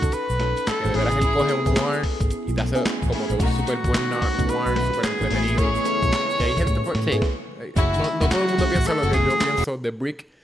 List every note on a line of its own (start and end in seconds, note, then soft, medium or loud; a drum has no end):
0.00 0.11 C#2 medium
0.00 0.02 C#4 medium
0.00 0.37 C#4 medium
0.00 0.02 D#4 medium
0.00 0.37 D#4 medium
0.00 0.02 F#4 medium
0.00 0.15 F#4 medium
0.00 0.37 F#4 medium
0.00 0.03 A4 medium
0.00 0.37 A4 medium
0.00 kick loud
0.00 closed hi-hat medium
0.00 shaker medium
0.12 0.70 B4 loud
0.12 closed hi-hat medium
0.12 shaker medium
0.30 0.52 B1 medium
0.30 shaker medium
0.39 0.79 C#4 medium
0.39 0.79 D#4 medium
0.39 0.80 F#4 medium
0.39 0.80 A4 medium
0.39 snare medium
0.39 closed hi-hat medium
0.57 closed hi-hat medium
0.57 shaker soft
0.67 0.97 A4 loud
0.67 muted fingered electric bass stroke soft
0.67 snare medium
0.67 clap medium
0.67 closed hi-hat medium
0.67 shaker medium
0.84 0.93 A1 medium
0.84 0.93 C#4 medium
0.84 0.94 D#4 medium
0.84 0.95 F#4 medium
0.84 0.95 A4 medium
0.84 shaker soft
0.94 1.40 A1 medium
0.94 1.15 A3 medium
0.94 1.34 B3 medium
0.94 1.34 C#4 medium
0.94 1.15 C#4 medium
0.94 1.15 E4 medium
0.94 1.34 E4 medium
0.94 1.15 G#4 medium
0.94 1.34 G#4 medium
0.94 2.04 G#4 medium
0.94 open hi-hat medium
1.11 closed hi-hat soft
1.11 shaker medium
1.21 1.47 A3 loud
1.21 1.47 C#4 medium
1.21 1.48 E4 medium
1.21 1.48 G#4 loud
1.21 kick loud
1.21 closed hi-hat medium
1.21 shaker medium
1.38 1.47 B3 medium
1.38 1.48 C#4 medium
1.38 1.48 E4 medium
1.38 1.48 G#4 medium
1.38 shaker medium
1.48 1.64 B3 medium
1.48 1.65 C#4 medium
1.48 1.65 E4 medium
1.48 1.65 A4 medium
1.48 closed hi-hat medium
1.48 shaker medium
1.66 1.75 A1 medium
1.66 2.62 B3 loud
1.66 2.62 C#4 medium
1.66 2.62 E4 medium
1.66 2.62 G#4 loud
1.66 kick medium
1.66 closed hi-hat soft
1.66 shaker medium
1.76 snare loud
1.76 clap medium
1.76 closed hi-hat medium
1.76 shaker medium
1.93 shaker soft
2.03 muted fingered electric bass stroke soft
2.03 kick medium
2.03 open hi-hat medium
2.21 2.29 G#1 medium
2.21 kick loud
2.21 closed hi-hat medium
2.21 shaker medium
2.30 muted fingered electric bass stroke soft
2.30 closed hi-hat medium
2.30 shaker medium
2.48 2.70 B1 loud
2.48 shaker medium
2.58 snare medium
2.58 closed hi-hat medium
2.74 3.35 B3 loud
2.74 3.35 C#4 medium
2.74 3.35 E4 loud
2.74 3.35 G#4 loud
2.74 closed hi-hat soft
2.74 shaker soft
2.85 muted fingered electric bass stroke soft
2.85 snare loud
2.85 clap medium
2.85 closed hi-hat medium
2.85 shaker medium
3.02 3.11 A1 loud
3.02 kick medium
3.02 shaker soft
3.12 3.33 A3 medium
3.12 3.33 C#4 medium
3.12 3.33 E4 medium
3.12 3.33 G#4 medium
3.12 open hi-hat medium
3.30 3.38 A#1 medium
3.30 closed hi-hat soft
3.30 shaker medium
3.39 3.62 B1 loud
3.39 5.29 D#3 medium
3.39 5.29 F#3 medium
3.39 4.27 A3 medium
3.39 3.65 A3 loud
3.39 5.29 A3 medium
3.39 3.66 B3 medium
3.39 5.29 B3 medium
3.39 4.27 C#4 medium
3.39 4.27 D#4 medium
3.39 3.66 D#4 loud
3.39 5.29 F#4 medium
3.39 4.27 F#4 medium
3.39 3.66 F#4 loud
3.39 kick loud
3.39 closed hi-hat medium
3.39 shaker medium
3.57 shaker medium
3.67 4.51 F#4 medium
3.67 closed hi-hat medium
3.67 shaker medium
3.84 3.93 A1 medium
3.84 kick loud
3.84 closed hi-hat soft
3.84 shaker soft
3.94 snare loud
3.94 clap medium
3.94 closed hi-hat medium
3.94 shaker medium
4.12 shaker soft
4.22 muted fingered electric bass stroke soft
4.22 kick medium
4.22 open hi-hat medium
4.38 4.47 C#2 medium
4.38 4.73 A3 medium
4.38 4.73 C#4 medium
4.38 4.74 D#4 medium
4.38 4.74 F#4 medium
4.38 kick medium
4.38 closed hi-hat medium
4.38 shaker medium
4.49 5.05 B4 loud
4.49 muted fingered electric bass stroke soft
4.49 closed hi-hat medium
4.49 shaker medium
4.66 4.89 B1 loud
4.66 shaker medium
4.75 5.15 A3 medium
4.75 5.16 C#4 medium
4.75 5.16 D#4 medium
4.75 5.16 F#4 medium
4.75 snare medium
4.75 closed hi-hat medium
4.93 closed hi-hat soft
4.93 shaker soft
5.03 5.60 G#4 loud
5.03 muted fingered electric bass stroke soft
5.03 snare loud
5.03 clap medium
5.03 closed hi-hat medium
5.03 shaker medium
5.20 5.29 A1 medium
5.20 5.31 A3 medium
5.20 5.30 C#4 medium
5.20 5.31 D#4 medium
5.20 5.31 F#4 medium
5.20 shaker medium
5.30 5.76 A1 loud
5.30 7.20 C#3 medium
5.30 7.20 E3 medium
5.30 7.20 G#3 medium
5.30 5.51 A3 medium
5.30 7.20 A3 medium
5.30 5.70 B3 medium
5.30 5.51 C#4 medium
5.30 5.71 C#4 medium
5.30 5.51 E4 medium
5.30 7.20 E4 medium
5.30 5.71 E4 medium
5.30 5.51 G#4 loud
5.30 5.71 G#4 medium
5.30 open hi-hat medium
5.48 closed hi-hat medium
5.48 shaker medium
5.58 5.84 A3 loud
5.58 5.84 C#4 medium
5.58 5.84 E4 medium
5.58 5.84 G#4 loud
5.58 7.22 C#5 loud
5.58 kick loud
5.58 closed hi-hat medium
5.58 shaker medium
5.75 5.84 B3 medium
5.75 5.84 C#4 medium
5.75 5.84 E4 medium
5.75 5.85 B4 medium
5.75 shaker medium
5.85 6.00 B3 medium
5.85 6.01 C#4 medium
5.85 6.01 E4 medium
5.85 6.01 A4 loud
5.85 closed hi-hat medium
5.85 shaker medium
6.01 6.11 B1 medium
6.01 6.98 B3 medium
6.01 6.98 C#4 medium
6.01 6.98 E4 medium
6.01 6.07 G4 medium
6.01 kick medium
6.01 closed hi-hat soft
6.01 shaker medium
6.09 7.02 G#4 medium
6.09 snare loud
6.09 closed hi-hat medium
6.09 shaker medium
6.14 clap medium
6.30 shaker medium
6.40 muted fingered electric bass stroke soft
6.40 kick medium
6.40 open hi-hat medium
6.57 6.65 A1 medium
6.57 kick medium
6.57 closed hi-hat medium
6.57 shaker medium
6.67 6.82 A2 loud
6.67 kick medium
6.67 closed hi-hat medium
6.67 shaker medium
6.85 shaker medium
6.95 7.09 A2 loud
6.95 snare medium
6.95 closed hi-hat medium
7.11 7.20 G#2 medium
7.11 7.22 B3 loud
7.11 7.22 C#4 loud
7.11 7.22 E4 medium
7.11 7.22 G#4 loud
7.11 closed hi-hat soft
7.11 shaker soft
7.22 kick loud
7.22 snare medium
7.75 7.99 F#1 loud
7.75 9.64 C#3 medium
7.75 9.64 E3 medium
7.75 9.64 F#3 medium
7.75 8.52 A3 medium
7.75 7.97 A3 medium
7.75 9.64 A3 medium
7.75 8.52 C#4 medium
7.75 7.97 C#4 medium
7.75 8.52 E4 medium
7.75 7.97 E4 medium
7.75 9.64 E4 medium
7.75 8.33 E4 loud
7.75 7.97 F#4 loud
7.75 8.53 G#4 medium
7.75 kick loud
7.75 closed hi-hat medium
7.75 shaker medium
7.94 closed hi-hat medium
7.94 shaker soft
8.04 closed hi-hat medium
8.04 tambourine medium
8.21 8.29 E1 medium
8.21 8.36 A3 medium
8.21 8.36 C#4 medium
8.21 8.36 E4 medium
8.21 8.37 F#4 medium
8.21 kick loud
8.21 snare medium
8.21 closed hi-hat soft
8.21 shaker medium
8.31 8.88 F#4 loud
8.31 snare loud
8.31 clap medium
8.31 closed hi-hat medium
8.31 tambourine medium
8.31 shaker medium
8.48 closed hi-hat medium
8.48 shaker soft
8.58 8.97 A3 medium
8.58 8.98 C#4 medium
8.58 8.98 E4 medium
8.58 8.98 G#4 medium
8.58 muted fingered electric bass stroke medium
8.58 kick medium
8.58 open hi-hat medium
8.58 tambourine medium
8.58 shaker medium
8.75 8.84 A1 medium
8.75 kick loud
8.75 closed hi-hat medium
8.75 shaker medium
8.85 9.13 A4 loud
8.85 muted fingered electric bass stroke soft
8.85 closed hi-hat medium
8.85 tambourine medium
8.85 shaker medium
9.02 9.25 F#1 loud
9.02 9.62 A3 medium
9.02 9.18 A3 medium
9.02 9.62 C#4 medium
9.02 9.18 C#4 medium
9.02 9.62 E4 medium
9.02 9.18 E4 medium
9.02 9.08 F#4 medium
9.02 9.18 F#4 medium
9.02 closed hi-hat medium
9.02 shaker medium
9.09 9.64 G#4 medium
9.09 kick loud
9.09 closed hi-hat medium
9.09 tambourine medium
9.09 shaker soft
9.14 9.64 G#4 loud
9.30 closed hi-hat soft
9.30 shaker soft
9.40 muted fingered electric bass stroke soft
9.40 snare loud
9.40 clap medium
9.40 closed hi-hat medium
9.40 tambourine medium
9.40 shaker medium
9.57 9.64 E1 loud
9.57 9.64 A3 medium
9.57 9.64 C#4 medium
9.57 9.64 E4 medium
9.57 9.64 F#4 medium
9.57 closed hi-hat medium
9.57 shaker soft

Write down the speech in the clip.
él. De que de veras él coge un noir y te hace como que un súper buen noir, súper entretenido. Que hay gente, pues, Sí. eh, eh, no, no todo el mundo piensa lo que yo pienso de Brick,